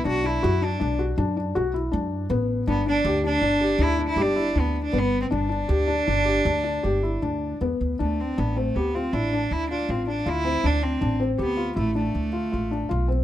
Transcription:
<<
  \new Staff \with { instrumentName = "Cello" } { \time 7/4 \key g \mixolydian \tempo 4 = 159 fis'8 e'4 d'4 r1 r8 | b8 d'4 d'4. \tuplet 3/2 { e'8. r16 e'8 } d'4 \tuplet 3/2 { b4 d'8 b4 c'8 } | d'1. r4 | a8 c'8 b8 a8 b8 c'8 d'4 e'8 d'8 c'8 d'8 e'4 |
d'8 c'4 r8 b4 a8 a2. r8 | }
  \new Staff \with { instrumentName = "Felt piano" } { \time 7/4 \key g \mixolydian d'8 d'8 fis'8 d'8 d'8 fis'8 d'8 d'8 fis'8 e'8 d'4 b4 | d'8 d'8 g'8 d'8 d'8 g'8 d'8 d'8 g'8 e'8 d'4 b4 | d'8 d'8 g'8 d'8 d'8 g'8 d'8 d'8 g'8 e'8 d'4 b4 | d'4 d'8 c'8 g'8 f'8 e'8 d'4 f'8 f'8 d'8 f'8 c'8 |
d'4 d'8 c'8 g'8 f'8 e'8 d'4 f'8 f'8 d'8 f'8 c'8 | }
  \new Staff \with { instrumentName = "Upright bass" } { \clef bass \time 7/4 \key g \mixolydian b,,4 fis,4 b,,4 fis,4 b,,4 fis,4 a,,4 | g,,4 d,4 g,,4 d,4 g,,4 d,4 g,,4 | g,,4 d,4 g,,4 d,4 g,,4 d,4 e,8 d,8 | d,4 a,,4 d,4 a,,4 d,4 a,,4 d,4 |
d,4 a,,4 d,4 a,,4 d,4 a,,4 b,,4 | }
>>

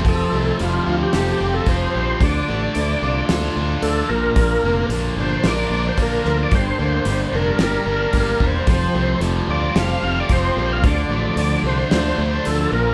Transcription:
<<
  \new Staff \with { instrumentName = "Tonewheel organ" } { \time 4/4 \key f \mixolydian \tempo 4 = 111 a'4 f'8. g'4 a'16 c''4 | d''2 r4 a'8 bes'8~ | bes'4 r8 c''8 d''8. c''16 bes'8. d''16 | c''4. bes'8 bes'4 bes'8 c''8~ |
c''4 r8 d''8 f''8. d''16 c''8. f''16 | d''4. c''8 c''4 a'8 bes'8 | }
  \new Staff \with { instrumentName = "Twelve-string acoustic guitar" } { \time 4/4 \key f \mixolydian <f a c' f' g'>8 <c' f' g'>8 <a c' f' g'>8 <c' f' g'>8 <f a c' f' g'>8 <c' f' g'>8 <a c' f' g'>8 <c' f' g'>8 | <d f d' f' a'>8 <d' a'>8 <f d' f' a'>8 <d' f' a'>8 <d f d' f' a'>8 <d' f' a'>8 <f d' f' a'>8 <f bes d' bes'>8 | <bes, d f bes d' bes'>8 <f bes d' bes'>8 <f bes d' bes'>8 <f bes d' bes'>8 <bes, d f bes d' bes'>8 <bes d'>8 <f bes d'>8 <f bes d' bes'>8 | <g, d g bes d' bes'>8 <g bes d' bes'>8 <g bes d' bes'>8 <g bes d' bes'>8 <g, d g bes d' bes'>8 <g bes d' bes'>8 <g bes d' bes'>8 <g bes d' bes'>8 |
<f g c' f' a'>8 <c' f' a'>8 <g c' f' a'>8 <c' f' a'>8 <f g c' f' a'>8 <c' f' a'>8 <g c' f' a'>8 <c' f' a'>8 | <d f d' f' a'>8 <d' f' a'>8 <f d' f' a'>8 <d' f' a'>8 <d f d' f' a'>8 <d' f' a'>8 <f d' f' a'>8 <f bes d' bes'>8 | }
  \new Staff \with { instrumentName = "Overdriven electric guitar" } { \time 4/4 \key f \mixolydian f8 c'8 g8 f'8 a'8 f'8 c'8 g8 | d8 d'8 a8 f'8 a'8 f'8 d'8 bes,8 | bes,8 bes8 f8 d'8 bes'8 d'8 bes8 f8 | g,8 bes8 g8 d'8 bes'8 d'8 bes8 g8 |
f8 c'8 g8 f'8 a'8 f'8 c'8 g8 | d8 f8 d8 a8 d'8 a8 f8 bes,8 | }
  \new Staff \with { instrumentName = "Distorted electric guitar" } { \time 4/4 \key f \mixolydian f8 a8 f8 c'8 g'8 c'8 f8 c'8 | d8 a8 d8 d'8 f'8 d'8 d8 bes,8 | bes,8 d8 d8 d'8 f'8 d'8 d8 d'8 | g,8 d8 g8 d'8 g'8 d'8 g8 d'8 |
f8 a8 f8 c'8 g'8 c'8 f8 c'8 | d8 a8 d8 d'8 f'8 d'8 d8 bes,8 | }
  \new Staff \with { instrumentName = "Fingered electric bass" } { \clef bass \time 4/4 \key f \mixolydian f,,8 c,8 f,,8 d,8 f,,8 f,,8 f,,8 bes,,8 | d,8 a,,8 d,8 c,8 d,8 d,8 d,8 bes,,8 | bes,,8 f,,8 bes,,8 g,,8 bes,,8 bes,,8 bes,,8 d,8 | g,,8 d,8 g,,8 f,,8 g,,8 g,,8 g,,8 e,,8 |
f,,8 c,8 f,,8 d,8 f,,8 f,,8 f,,8 bes,,8 | d,8 a,,8 d,8 c,8 d,8 d,8 d,8 bes,,8 | }
  \new DrumStaff \with { instrumentName = "Drums" } \drummode { \time 4/4 <hho bd>4 hho4 <hho sn>4 <hho bd>4 | <hho bd>4 hho4 <hho sn>4 hho4 | <hho bd>4 hho4 <hho sn>4 <hho bd>8 sn8 | <hho bd>4 hho4 <hho sn>4 <hho bd>8 bd8 |
<hho bd>4 hho4 <hho sn>4 <hho bd>4 | <hho bd>4 hho4 <hho sn>4 hho4 | }
>>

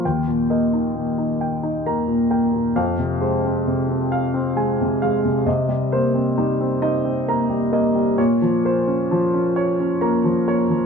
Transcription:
<<
  \new Staff \with { instrumentName = "Grand piano" } { \time 6/8 \key f \minor \tempo 4. = 44 g''8 ees''8 bes,8 g''8 bes''8 g''8 | f''8 c''8 c8 f''8 aes''8 f''8 | ees''8 c''8 g8 ees''8 bes''8 ees''8 | des''8 c''8 f8 des''8 bes''8 des''8 | }
  \new Staff \with { instrumentName = "Grand piano" } { \time 6/8 \key f \minor ees,16 bes,16 bes16 ees'8 ees'8 ees'16 bes16 bes,16 bes16 bes,16 | f,16 c16 aes16 c'8 c'8 c'16 aes16 c16 aes16 c16 | c16 g16 bes16 c'16 ees'16 c'16 ees'16 c'16 bes16 g16 bes16 g16 | bes,16 f16 bes16 des'8 des'8 des'16 bes16 f16 bes16 f16 | }
>>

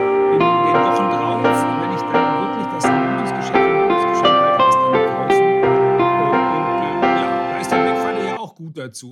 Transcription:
<<
  \new Staff \with { instrumentName = "Clean electric guitar" } { \time 4/4 \key bes \lydian \tempo 4 = 86 g'8 f'2. r8 | r4 g'8 f'8 d''8 c''8 a'8 g'8~ | g'8 f'2. r8 | }
  \new Staff \with { instrumentName = "Grand piano" } { \time 4/4 \key bes \lydian <c' d' bes'>4 <c' d' bes'>4 <c' d' bes'>4 <c' d' bes'>4 | <c' f' g'>4 <c' f' a'>4 <c' f' g'>4 <c' f' g'>4 | <c' f' bes'>4 <c' f' bes'>4 <c' f' g'>4 <c' f' a'>4 | }
  \new Staff \with { instrumentName = "Grand piano" } { \clef bass \time 4/4 \key bes \lydian <bes,, bes,>2.~ <bes,, bes,>8 r8 | <c, c>1 | <c, c>1 | }
  \new Staff \with { instrumentName = "String section" } { \time 4/4 \key bes \lydian << { bes'1 | g'1 | a''1 | } \\ { <bes, f c' d'>1 | <c, c g f'>1~ | <c, c g f'>1 | } >> }
>>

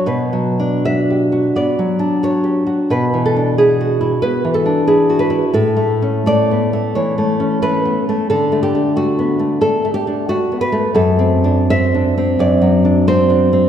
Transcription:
\new Staff \with { instrumentName = "Nylon-string guitar" } { \time 4/4 \key d \major \tempo 4 = 90 << { b'4 e''4 d''4 cis''4 | b'8 a'8 gis'4 b'8 a'8 gis'8 b'8 | a'4 d''4 cis''4 b'4 | a'8 g'8 fis'4 a'8 g'8 fis'8 b'8 |
\key d \mixolydian a'4 e''4 d''4 c''4 | } \\ { \tuplet 3/2 { b,8 fis8 d'8 fis'8 g'8 fis'8 b8 fis8 d'8 fis'8 g'8 fis'8 } | \tuplet 3/2 { b,8 e8 d'8 e'8 fis'8 e'8 b8 e8 d'8 e'8 fis'8 e'8 } | \tuplet 3/2 { a,8 a8 cis'8 a8 b8 a8 e8 a8 cis'8 a8 b8 a8 } | \tuplet 3/2 { d8 a8 d'8 a8 b8 a8 d'8 a8 d'8 a8 b8 a8 } |
\tuplet 3/2 { fis,8 c'8 d'8 c'8 d'8 c'8 fis,8 fis8 d'8 c'8 d'8 c'8 } | } >> }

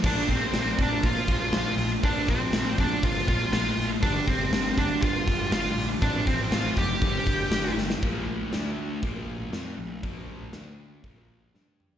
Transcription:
<<
  \new Staff \with { instrumentName = "Lead electric guitar" } { \time 4/4 \key bes \major \tempo 4 = 120 d''8 c''8 c''8 d''8 f''8 f''8 f''8. r16 | d''8 c''4 d''8 f''8 f''8 f''8. r16 | d''8 c''4 d''8 f''4 f''8. r16 | d''8 c''8 f''8 g''2 r8 |
r1 | r1 | }
  \new Staff \with { instrumentName = "Lead electric guitar" } { \time 4/4 \key bes \major d'8 c'8 c'8 d'8 f'8 f'8 f'8. r16 | d'8 c'4 d'8 f'8 f'8 f'8. r16 | d'8 c'4 d'8 f'4 f'8. r16 | d'8 c'8 f'8 g'2 r8 |
r1 | r1 | }
  \new Staff \with { instrumentName = "Overdriven electric guitar" } { \clef bass \time 4/4 \key bes \major <bes, f bes>1 | <bes, f bes>1 | <g, d g>1 | <f, c f>2 <g, d g>2 |
<bes, f bes>4 <d a d'>4 <bes, f bes>4 <f c' f'>8 <bes, f>8 | <bes, f bes>4 <d a d'>4 <bes, f bes>4 <g d' g'>4 | }
  \new Staff \with { instrumentName = "Overdriven electric guitar" } { \clef bass \time 4/4 \key bes \major <bes, f bes>2~ <bes, f bes>8 <bes, f bes>8 <bes, f bes>4 | <bes, f bes>2~ <bes, f bes>8 <bes, f bes>8 <bes, f bes>4 | <g, d g>2~ <g, d g>8 <g, d g>8 <g, d g>4 | <f, c f>2 <g, d g>2 |
<bes, f bes>4 <d a d'>4 <bes, f bes>4 <f c' f'>8 <bes, f>8 | <bes, f bes>4 <d a d'>4 <bes, f bes>4 <g d' g'>4 | }
  \new Staff \with { instrumentName = "Picked electric bass" } { \clef bass \time 4/4 \key bes \major bes,,8 bes,,8 bes,,8 bes,,8 bes,8 bes,,8 bes,,8 bes,,8 | bes,,8 bes,,8 bes,,8 bes,,8 g,,8 bes,,8 bes,,8 bes,,8 | g,,8 g,,8 g,,8 g,,8 g,8 g,,8 g,,8 bes,,8 | a,,8 a,,8 a,,8 fis,,8 g,,8 g,,8 g,,8 g,,8 |
bes,,4 d,4 bes,,4 f,8 bes,,8 | bes,,4 d,4 bes,,4 g,4 | }
  \new DrumStaff \with { instrumentName = "Drums" } \drummode { \time 4/4 <cymc bd>8 <hho bd>8 <hho sn>8 <hho bd>8 <hho bd>8 <hho bd>8 <hho sn>8 hho8 | <hho bd>8 <hho bd>8 <hho sn>8 <hho bd>8 <hho bd>8 <hho bd>8 <hho sn>8 hho8 | <hho bd>8 <hho bd>8 <hho sn>8 <hho bd>8 <hho bd>8 <hho bd>8 <hho sn>8 hho8 | <hho bd>8 <hho bd>8 <hho sn>8 <hho bd>8 <hho bd>8 <hho bd>8 <hho sn>8 sn16 sn16 |
<hho bd>4 <hho sn>4 <hho bd>4 <hho sn>4 | <hho bd>4 <hho sn>4 <hho bd>4 sn16 tommh16 toml16 tomfh16 | }
>>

